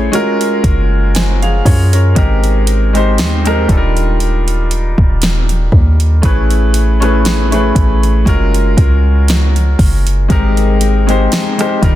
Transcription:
Already playing: A3 C#4 E4 G#4 B4 C5 C#5
0.12 G#3 C#4 F4 F#4 A#4, closed hi-hat
0.41 closed hi-hat
0.64 F#1, kick, closed hi-hat
1.15 C5 G#5, snare, closed hi-hat
1.42 G#4 F5, closed hi-hat
1.65 F#2 F4 C#5, kick, open hi-hat
1.93 C#4 A#4, closed hi-hat
2.15 G#1 G#3 C4 D#4 G4 A#4, kick, closed hi-hat
2.44 closed hi-hat
2.67 closed hi-hat
2.93 G#3 C4 D#4 G4 C5, closed hi-hat
3.18 D#2, snare, closed hi-hat
3.44 G#3 C4 D#4 G4 A#4, cross-stick, closed hi-hat
3.67 D#1 G3 D4 D#4 F4 A4, kick, closed hi-hat
3.77 A#4
3.97 closed hi-hat
4.20 closed hi-hat
4.48 closed hi-hat
4.71 closed hi-hat
4.98 D#1, kick
5.22 snare, closed hi-hat
5.49 closed hi-hat
5.72 D#2, kick
6.00 closed hi-hat
6.22 A1 A3 C#4 E4 G#4 B4, kick, closed hi-hat
6.50 closed hi-hat
6.74 closed hi-hat
7.00 A3 C#4 E4 G#4 B4, cross-stick, closed hi-hat
7.25 snare, closed hi-hat
7.51 A3 C#4 E4 G#4 B4, closed hi-hat
7.75 A1, kick, closed hi-hat
8.03 closed hi-hat
8.25 F#1 G#3 C#4 F4 F#4 A#4, kick, closed hi-hat
8.54 closed hi-hat
8.77 C#2, kick, closed hi-hat
9.28 snare, closed hi-hat
9.56 closed hi-hat
9.79 F#1, kick, open hi-hat
10.07 closed hi-hat
10.28 G#1 G#3 C4 D#4 G4 A#4, kick, closed hi-hat
10.57 closed hi-hat
10.81 C4, closed hi-hat
11.07 G#3 C4 D#4 G4 C5, closed hi-hat
11.32 snare, closed hi-hat
11.58 G#3 C4 D#4 G4 C5, cross-stick, closed hi-hat
11.81 D#1 D#3 G3 D4 D#4 F4 A#4, kick, closed hi-hat

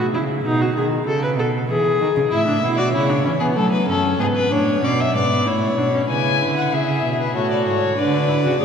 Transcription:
Already playing: A2
0.14 C#3 E4
0.45 B2 D#4
0.61 F#4
0.77 D#3 G#4
1.07 C#3 A4
1.23 B4
1.38 B2 A4
1.70 E3 G#4
2.01 D#3
2.17 C#3
2.31 A2 E4 E5
2.47 D4
2.62 B2 E4
2.78 F#4 D5
2.93 C#3 E4 C#5
3.10 D4
3.25 E3 C#4
3.40 B3 G#4
3.56 F#3 A3 A4
3.72 B4
3.88 F#2 C#4 A4
4.19 G#2 B3 G#4
4.36 B4
4.51 A2 D4 C#5
4.83 B2 C#4 D5
5.01 E5
5.15 G#2 B3 D5
5.46 A2 E4 C#5
5.78 B2 D4
5.93 C#4
6.09 C#3 E4 B4 G#5
6.41 D3
6.57 F#5
6.73 C#3 G#4 E5
7.05 B2
7.20 B4
7.36 A2 F#4 A4 C#5
7.51 D5
7.67 G#2 C#5
7.97 D3 D4 B4 D5
8.29 E4
8.44 C#3 F#4
8.60 B2 G#4

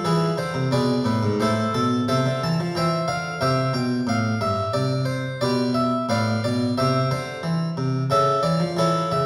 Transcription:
0.05 E3 E4 G#4 B4
0.38 D3 C5
0.54 C3
0.71 B2 G#4 B4 D5
1.04 A2 B4
1.23 G#2
1.40 A2 E4 A4 C5
1.74 B2 A4
2.08 C3 A4 C5 E5
2.26 D3
2.43 E3 A5
2.60 F3
2.75 E3 C5 E5 G5
3.08 D3 F5
3.41 C3 G4 C5 E5
3.73 B2 G5
4.07 A2 F5
4.41 G2 E5
4.73 C3 D5
5.05 C5
5.41 B2 G4 B4 D5
5.74 E5
6.09 A2 B4 D5 F5
6.44 B2 D5
6.78 C3 G4 C5 E5
7.11 D3 C5
7.43 E3
7.77 C3
8.10 C#3 A4 C#5 E5
8.43 E3 D5
8.60 F3
8.77 E3 E4 A4 C#5
9.12 C#3 E5

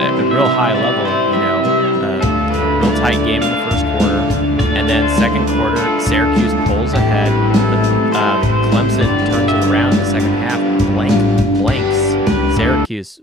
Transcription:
Already playing: C3 E3 G3 C4 E4 B4 C5
0.16 G3 C4 E4 B4
0.31 E5
0.45 C3 E3 G3 C4 E4 B4
0.74 C3 E3 G3 C4 E4 B4 D5
1.05 G3 C4 E4 B4 C5
1.32 G3 C4 E4 B4 E5
1.64 C3 E3 G3 C4 E4 B4
1.93 G3 C4 E4 B4
2.21 D2 D3 A3 D4 F4 A4, kick, closed hi-hat
2.51 F4 A4 B4, closed hi-hat
2.55 D4
2.81 D3 A3 D4 F4 A4 D5, snare, closed hi-hat
3.12 D4 F4 A4, closed hi-hat
3.39 D3 A3 D4 F4 A4 F5, closed hi-hat
3.70 D2 D4 F4 A4, kick, closed hi-hat
4.00 D3 A3 D4 F4 A4, snare, closed hi-hat
4.29 D2 D4 F4 A4, kick, closed hi-hat
4.59 D2 D3 A3 D4 F4 A4 D5, kick, closed hi-hat
4.87 D4 F4 A4, closed hi-hat
5.02 C5
5.16 D3 A3 D4 F4 A4, snare, closed hi-hat
5.46 D4 F4 A4 B4, closed hi-hat
5.75 D3 A3 D4 F4 A4, closed hi-hat
6.06 D2 D4 F4 A4, kick, closed hi-hat
6.35 D3 A3 D4 F4 A4, snare, closed hi-hat
6.63 D2 D4 F4 A4, kick, closed hi-hat
6.93 A1 A2 E3 G3 A3 C4 E4 G4 A4, kick, closed hi-hat
7.22 E4 A4 B4, closed hi-hat
7.26 G3 C4
7.51 A2 E3 G3 C4 A4, snare, closed hi-hat
7.55 E4 A4
7.81 G3 C4 E4 A4, closed hi-hat
8.11 A2 E3 G3 C4 E4 A4 C5, closed hi-hat
8.16 A3
8.40 A1 G3 C4 E4 A4 C5, kick, closed hi-hat
8.71 A2 E3 G3 C4 E4 A4, snare, closed hi-hat
8.88 snare
9.00 G1 G2 D3 F3 G3 B3 D4 F4 G4 B4 D5, kick, closed hi-hat
9.18 snare
9.30 G1 G3 D4 F4 B4, closed hi-hat
9.48 E5
9.61 D4 F4 B4 D5, closed hi-hat
9.91 G3 D4 F4 B4, snare, closed hi-hat
10.20 G2 D3 F3 G3 B3 D4 F4 G4 B4, closed hi-hat
10.49 G3 D4 F4, closed hi-hat
10.54 B4
10.79 G1 D4 F4 B4, kick, closed hi-hat
11.09 A1 G3 D4 F4 B4, snare, closed hi-hat
11.38 G1 F4 B4, kick, closed hi-hat
11.43 D4
11.54 snare
11.67 G1 G3 B3 D4 G4 B4 D5 G5 D6, kick, crash
11.98 D4 G4 B4
12.27 C#2 G3 D4 G4 B4, kick, snare, closed hi-hat
12.55 D2 D3 A3 D4 E4 F4 A4 E5 F5, kick

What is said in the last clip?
at a real high level, you know, uh, you know, real tight game in the first quarter, and then second quarter, Syracuse pulls ahead, but um, Clemson turns it around the second half, blank blanks Syracuse